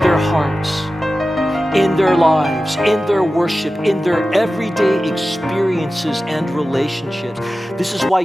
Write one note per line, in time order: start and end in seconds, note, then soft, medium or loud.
0.01 2.74 G#1 medium
0.01 2.73 G#2 medium
0.01 2.04 D#4 medium
0.01 2.04 G#4 medium
0.01 1.00 C5 medium
0.35 1.68 D#3 medium
1.02 1.18 C5 medium
1.20 1.35 D#5 medium
1.37 2.06 C4 medium
1.37 1.53 D#5 medium
1.54 1.70 F5 medium
1.72 2.75 D#3 medium
1.72 2.05 F5 medium
2.07 2.76 C4 medium
2.07 2.41 G#5 medium
2.44 2.76 G5 medium
2.77 4.08 G#2 medium
2.77 4.08 G#4 medium
2.77 4.08 C5 soft
2.77 4.15 D#5 medium
3.13 3.77 D#3 soft
3.46 4.10 G#3 soft
3.79 4.11 D#3 soft
4.12 5.39 A2 medium
4.12 4.77 D#4 medium
4.12 4.76 F4 soft
4.12 4.75 C5 medium
4.45 5.09 F3 soft
4.76 5.42 A3 medium
4.76 5.40 D#4 medium
4.76 5.39 F4 soft
4.76 5.44 C5 medium
5.10 5.42 F3 soft
5.42 6.70 A#2 medium
5.42 7.65 C#4 soft
5.42 7.65 F4 soft
5.42 7.65 A#4 medium
5.75 6.39 F3 soft
6.08 6.71 A#3 medium
6.40 6.72 F3 soft
6.73 7.35 A#2 medium
7.06 7.68 G3 soft
7.37 7.99 A#2 medium
7.69 8.01 G3 soft
8.00 8.09 C3 medium
8.00 8.09 D#4 medium
8.00 8.09 G#4 medium
8.00 8.09 C5 medium